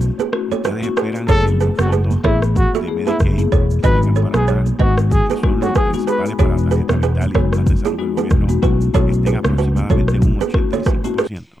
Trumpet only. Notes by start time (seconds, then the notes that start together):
1.29 A4
1.80 F#4
2.25 E4
2.57 F#4
3.07 E4
3.84 B4
4.35 G#4
4.80 F#4
5.12 G#4
5.63 F#4
5.76 G#4
6.08 B4